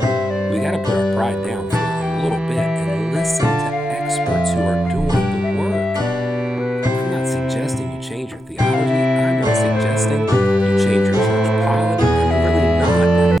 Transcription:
0.00 0.87 G2 medium
0.00 0.84 G2 soft
0.00 0.84 C4 soft
0.00 0.85 C5 soft
0.00 0.90 C5 medium
0.00 0.32 E5 medium
0.00 frame drum medium
0.30 0.59 D5 medium
0.58 0.87 E5 medium
0.85 1.71 G2 medium
0.85 1.68 G2 medium
0.85 1.69 D4 soft
0.85 1.69 B4 soft
0.85 1.73 B4 medium
0.85 1.44 D5 medium
0.85 frame drum soft
1.44 frame drum soft
1.70 3.39 E3 medium
1.70 3.37 E4 soft
1.70 2.56 G4 medium
1.70 3.38 B4 soft
1.70 2.04 A5 medium
1.70 frame drum medium
2.02 2.29 G5 medium
2.30 2.36 G5 medium
2.57 3.46 G4 medium
2.57 2.85 E5 medium
2.57 frame drum soft
2.87 2.93 D5 medium
3.15 3.42 E5 medium
3.15 frame drum soft
3.40 4.23 D3 medium
3.40 4.29 D3 medium
3.40 5.08 F4 soft
3.40 5.08 D5 soft
3.40 3.70 A5 medium
3.40 frame drum medium
3.44 5.14 F4 medium
3.71 3.98 F5 medium
3.99 4.27 F5 medium
4.26 5.08 F2 soft
4.26 5.14 F2 medium
4.26 4.56 E5 medium
4.26 frame drum soft
4.56 4.84 D5 medium
4.85 4.92 F5 medium
4.85 frame drum soft
5.09 5.95 G2 medium
5.09 6.01 G2 medium
5.09 5.94 D4 soft
5.09 5.95 B4 soft
5.14 5.98 G4 medium
5.14 5.42 G5 medium
5.14 frame drum medium
5.43 5.49 E5 medium
5.71 6.03 E5 medium
5.95 6.81 B2 soft
5.95 6.88 B2 medium
5.95 6.81 D4 soft
5.95 6.82 B4 soft
6.00 6.88 G4 medium
6.00 6.58 D5 medium
6.00 frame drum soft
6.58 6.88 B4 medium
6.58 frame drum soft
6.83 8.35 C3 soft
6.83 8.40 C3 medium
6.83 8.54 E4 soft
6.83 8.40 E4 medium
6.83 8.55 C5 soft
6.83 7.73 C5 medium
6.83 frame drum medium
7.74 frame drum soft
8.32 frame drum soft
8.58 9.48 C3 medium
8.58 9.42 C3 medium
8.58 9.43 E4 medium
8.58 9.42 E4 medium
8.58 9.43 C5 medium
8.58 8.75 G5 loud
8.58 frame drum medium
8.74 8.87 F5 medium
8.88 9.44 E5 medium
9.43 10.30 A2 medium
9.43 10.28 A2 medium
9.43 10.27 A3 medium
9.43 10.28 E4 medium
9.43 10.34 E4 medium
9.43 10.29 C5 medium
9.43 9.73 D5 loud
9.47 frame drum medium
9.74 10.16 C5 medium
9.74 frame drum soft
10.04 frame drum medium
10.18 10.33 A4 medium
10.28 11.18 G2 medium
10.28 11.13 G2 medium
10.28 11.12 D4 medium
10.28 11.13 G4 medium
10.28 10.60 B4 loud
10.28 11.13 D5 medium
10.32 11.19 G4 medium
10.32 frame drum medium
10.60 11.16 B4 medium
11.13 12.01 A2 medium
11.13 11.98 A2 medium
11.13 11.97 C4 medium
11.13 11.98 A4 medium
11.13 12.00 C5 loud
11.13 11.98 E5 medium
11.17 11.62 E4 medium
11.17 frame drum medium
11.45 frame drum soft
11.60 12.01 F4 medium
11.74 frame drum medium
11.99 12.88 E2 medium
11.99 12.83 E2 medium
11.99 12.83 B3 medium
11.99 12.83 E4 medium
11.99 12.84 G#4 medium
11.99 12.90 G#4 medium
11.99 12.32 G#5 loud
11.99 frame drum medium
12.31 12.87 E5 loud
12.82 13.38 F2 medium
12.82 13.38 A3 medium
12.82 13.38 C4 medium
12.82 13.38 F4 medium
12.86 13.38 F2 medium
12.86 13.38 A4 medium
12.86 13.33 D5 loud
12.86 frame drum medium
13.16 frame drum soft
13.31 13.38 B4 loud

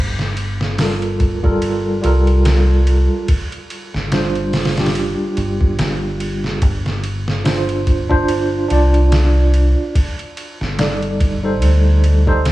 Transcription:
0.00 2.00 G1 medium
0.19 snare soft
0.37 ride medium
0.61 snare medium
0.78 1.38 G3 medium
0.78 1.38 F4 medium
0.78 1.39 A4 medium
0.78 1.39 A#4 medium
0.78 snare loud
0.78 open hi-hat medium
1.02 ride soft
1.20 kick medium
1.20 ride medium
1.43 1.99 G3 medium
1.43 1.99 F4 medium
1.43 2.00 A4 medium
1.43 2.00 A#4 medium
1.43 kick medium
1.62 ride medium
2.02 3.06 C2 medium
2.02 3.26 G3 medium
2.02 3.26 F4 medium
2.02 3.27 A4 medium
2.02 ride medium
2.06 3.28 A#4 medium
2.27 ride soft
2.45 snare loud
2.45 ride medium
2.87 ride medium
3.28 kick loud
3.28 ride medium
3.52 ride soft
3.70 ride medium
3.94 5.15 G1 medium
3.94 snare soft
4.11 4.71 G3 medium
4.11 4.72 D4 medium
4.11 4.72 F4 medium
4.11 4.72 C5 medium
4.11 snare loud
4.11 ride medium
4.35 ride soft
4.53 snare medium
4.53 open hi-hat medium
4.65 snare medium
4.65 open hi-hat medium
4.75 6.59 G3 medium
4.75 6.59 D4 medium
4.75 6.60 F4 medium
4.75 snare medium
4.75 open hi-hat medium
4.79 6.61 G4 medium
4.86 snare medium
4.86 open hi-hat medium
4.95 ride medium
5.37 5.75 G1 medium
5.37 ride medium
5.61 kick medium
5.79 6.59 G1 medium
5.79 snare loud
5.79 ride medium
6.20 ride medium
6.44 snare soft
6.62 8.67 G1 medium
6.62 kick loud
6.62 ride medium
6.86 snare soft
7.04 ride medium
7.28 snare medium
7.44 8.05 D4 medium
7.44 8.05 F4 medium
7.44 8.05 C5 medium
7.44 snare loud
7.44 open hi-hat medium
7.69 ride soft
7.87 kick medium
7.87 ride medium
8.09 8.65 D4 loud
8.09 8.66 F4 medium
8.09 8.66 C5 loud
8.09 kick medium
8.28 ride medium
8.68 9.73 C2 medium
8.68 9.92 D4 medium
8.68 9.93 F4 medium
8.68 ride medium
8.72 9.94 D5 medium
8.94 ride soft
9.12 snare loud
9.12 ride medium
9.54 ride medium
9.95 kick loud
9.95 ride medium
10.19 ride soft
10.37 ride medium
10.61 11.62 G1 medium
10.61 snare soft
10.78 11.38 G3 medium
10.78 11.38 D#4 medium
10.78 11.39 A4 medium
10.78 11.39 D5 medium
10.78 snare loud
10.78 ride medium
11.02 ride soft
11.20 kick medium
11.20 ride medium
11.43 12.22 G3 medium
11.43 12.23 D#4 medium
11.43 12.23 A4 medium
11.43 12.23 C5 medium
11.62 12.51 D2 medium
11.62 ride medium
12.04 ride medium
12.26 12.44 G3 loud
12.26 12.45 D#4 medium
12.26 12.45 A4 medium
12.26 12.45 C5 loud
12.26 kick medium
12.45 snare loud
12.45 ride medium

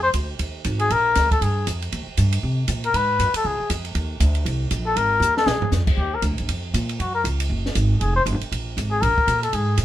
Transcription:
0.00 0.13 F2 medium
0.00 0.10 C5 medium
0.14 0.39 D2 medium
0.14 kick soft
0.14 hi-hat pedal medium
0.14 ride medium
0.39 0.64 D#2 medium
0.39 kick soft
0.39 ride medium
0.64 0.90 G#1 medium
0.64 kick soft
0.64 hi-hat pedal soft
0.64 ride medium
0.80 0.94 G#4 medium
0.80 ride soft
0.90 1.15 A#1 medium
0.90 1.31 A#4 medium
0.90 kick soft
0.90 ride medium
1.15 1.41 D2 medium
1.15 kick soft
1.15 snare soft
1.15 hi-hat pedal soft
1.15 ride medium
1.31 1.44 A4 medium
1.31 kick soft
1.31 ride soft
1.41 1.66 G2 medium
1.41 1.67 G#4 medium
1.41 kick soft
1.41 ride medium
1.67 1.92 F2 medium
1.67 kick soft
1.67 hi-hat pedal medium
1.67 ride medium
1.82 ride soft
1.92 2.06 D#2 medium
1.92 kick soft
1.92 ride medium
2.07 muted upright bass stroke soft
2.17 2.42 G2 medium
2.17 kick soft
2.17 hi-hat pedal medium
2.17 ride medium
2.33 ride medium
2.43 2.68 C3 medium
2.43 kick soft
2.68 2.93 A#2 medium
2.68 kick soft
2.68 hi-hat pedal medium
2.68 ride medium
2.84 2.97 A#4 medium
2.84 ride soft
2.94 3.18 G#2 medium
2.94 3.35 B4 medium
2.94 kick soft
2.94 ride medium
3.19 3.33 F#2 medium
3.19 kick soft
3.19 hi-hat pedal soft
3.19 ride medium
3.34 3.48 A4 medium
3.34 muted upright bass stroke soft
3.34 ride medium
3.44 3.58 C#2 medium
3.44 3.71 G#4 medium
3.44 kick soft
3.60 muted upright bass stroke soft
3.70 3.94 F2 medium
3.70 kick soft
3.70 hi-hat pedal medium
3.70 ride medium
3.85 ride soft
3.95 4.20 D#2 medium
3.95 kick soft
3.95 ride medium
4.20 4.45 D2 medium
4.20 kick soft
4.20 hi-hat pedal soft
4.20 ride medium
4.35 ride soft
4.45 4.70 C2 medium
4.45 kick soft
4.45 ride medium
4.71 4.96 A#1 medium
4.71 kick soft
4.71 hi-hat pedal medium
4.71 ride medium
4.87 4.99 A4 medium
4.96 5.19 G#1 medium
4.96 5.37 A#4 medium
4.96 kick soft
4.96 ride medium
5.20 5.46 D#2 medium
5.20 hi-hat pedal medium
5.37 5.48 A4 medium
5.37 snare soft
5.46 5.60 A#1 medium
5.46 5.72 G#4 medium
5.46 snare medium
5.60 muted upright bass stroke soft
5.60 floor tom medium
5.72 5.97 F2 medium
5.72 snare soft
5.72 hi-hat pedal medium
5.87 kick medium
5.87 crash medium
5.97 6.22 D#2 medium
5.97 6.16 G4 medium
5.97 kick soft
6.14 6.24 A#4 medium
6.22 6.33 D2 medium
6.22 kick soft
6.22 hi-hat pedal medium
6.22 ride medium
6.31 6.39 A#1 soft
6.38 6.48 G1 medium
6.38 ride soft
6.48 6.73 F2 medium
6.48 kick soft
6.48 ride medium
6.74 6.99 A#2 medium
6.74 kick soft
6.74 hi-hat pedal medium
6.74 ride medium
6.89 ride soft
7.00 7.24 F#2 medium
7.00 7.14 F#4 medium
7.00 kick soft
7.00 ride soft
7.15 7.24 A#4 medium
7.24 7.49 C#2 medium
7.24 kick soft
7.24 hi-hat pedal medium
7.24 ride medium
7.40 ride medium
7.50 7.74 F#1 medium
7.50 kick soft
7.66 snare soft
7.75 8.00 G#1 medium
7.75 kick soft
7.75 hi-hat pedal medium
7.75 ride medium
8.01 8.25 F1 medium
8.01 8.15 G#4 medium
8.01 kick soft
8.01 ride soft
8.16 8.22 C5 medium
8.26 8.40 G1 medium
8.26 kick soft
8.26 hi-hat pedal soft
8.26 ride medium
8.41 muted upright bass stroke soft
8.41 ride soft
8.52 8.76 A#1 medium
8.52 kick soft
8.52 ride medium
8.77 9.01 G#1 medium
8.77 kick soft
8.77 hi-hat pedal medium
8.77 ride medium
8.91 9.03 G#4 medium
9.02 9.16 A#1 medium
9.02 9.42 A#4 medium
9.02 kick soft
9.02 ride medium
9.17 muted upright bass stroke soft
9.17 kick soft
9.27 9.52 A#2 medium
9.27 kick soft
9.27 hi-hat pedal medium
9.27 ride medium
9.43 9.56 A4 medium
9.43 ride soft
9.53 9.77 G#2 medium
9.53 9.79 G#4 medium
9.53 kick soft
9.53 ride medium
9.78 9.84 F2 medium
9.78 kick soft
9.78 hi-hat pedal soft
9.78 ride medium

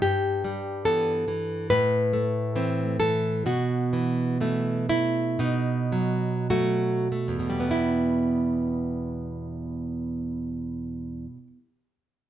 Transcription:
0.02 1.67 G2 medium
0.02 0.82 G4 loud
0.44 1.12 G3 medium
0.85 1.24 E3 medium
0.85 1.24 B3 medium
0.85 1.67 A4 medium
1.28 1.71 E3 medium
1.70 3.42 A2 medium
1.70 2.96 B4 loud
2.13 2.83 A3 medium
2.56 2.96 E3 medium
2.56 2.97 C4 medium
2.99 3.46 E3 medium
2.99 3.44 A4 medium
3.46 5.37 B2 medium
3.46 4.86 F#4 medium
3.93 4.39 E3 medium
4.41 4.86 E3 soft
4.41 4.86 A3 medium
4.89 5.41 A3 medium
4.89 5.39 E4 medium
5.39 7.38 B2 medium
5.39 6.47 D#4 medium
5.92 6.49 F#3 medium
6.50 7.07 F#3 medium
6.50 7.07 A3 medium
6.50 7.67 F#4 medium
7.12 7.72 A3 soft
7.28 11.26 E2 medium
7.39 11.37 B2 medium
7.50 11.47 G3 medium
7.60 11.57 B3 medium
7.71 11.68 E4 medium

